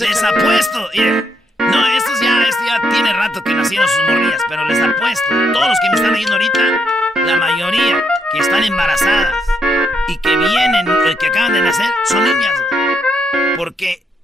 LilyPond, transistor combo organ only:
\new Staff \with { instrumentName = "Transistor combo organ" } { \time 4/4 \key bes \minor \tempo 4 = 194 r4 <a c' f'>8 r4. <a c' ees'>8 r8 | r4 <bes des' f'>8 r4. <bes des' f'>8 r8 | r4 <bes des' ees'>8 r4. <bes des' ees'>8 r8 | r4 <bes des' f'>8 r4. <bes des' f'>8 r8 |
r4 <bes ees' ges'>8 r4. <bes ees' a'>8 r8 | r4 <c' f' a'>8 r4. <c' f' c''>8 r8 | r4 <des' f' bes'>8 r4. <des' f' bes'>8 r8 | r4 <des' f' bes'>8 r4. <des' f' a'>8 r8 |
r4 <ees' ges' bes'>8 r4. <ees' ges' bes'>8 r8 | r4 <c' f' a'>8 r4. <c' f' a'>8 r8 | r4 <des' f' bes'>8 r4. <des' f' c''>8 r8 | }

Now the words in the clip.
Les échale- apuesto, mira. No, estos ya, esto ya tiene rato que nacieron sus morrillas, pero les apuesto, todos los que me están oyendo ahorita, la mayoría que están embarazadas y que vienen, eh, que acaban de nacer, son niñas, güey. Porque